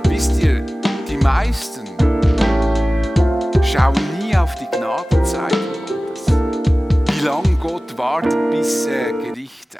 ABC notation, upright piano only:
X:1
M:4/4
L:1/8
Q:"Swing 16ths" 1/4=77
K:Gdor
V:1 name="Upright piano"
[B,DEG]3 z2 [B,DEA] [A,C^CEG]2 | [A,CFe]3 z2 [F,CEG]2 z | [B,DEA]3 z2 [B,DEB]2 z |]